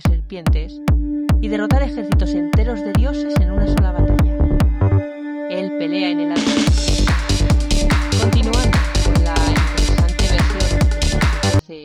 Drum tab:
CC |----------------|----------------|----------------|----------------|
HH |----------------|----------------|----------------|----------------|
CP |----------------|----------------|----------------|----------------|
SD |----------------|----------------|----------------|-------------ooo|
BD |o---o---o---o---|o---o---o---o---|o---o---o---o---|----------------|

CC |x---------------|----------------|----------------|
HH |xxoxxxoxxxoxxxox|xxoxxxoxxxoxxxox|xxoxxxoxxxoxxxox|
CP |----x-------x---|----x-------x---|----x-------x---|
SD |-r--r---r---r--r|---r---r--r---r-|--r--r---r---r--|
BD |o---o---o---o---|o---o---o---o---|o---o---o---o---|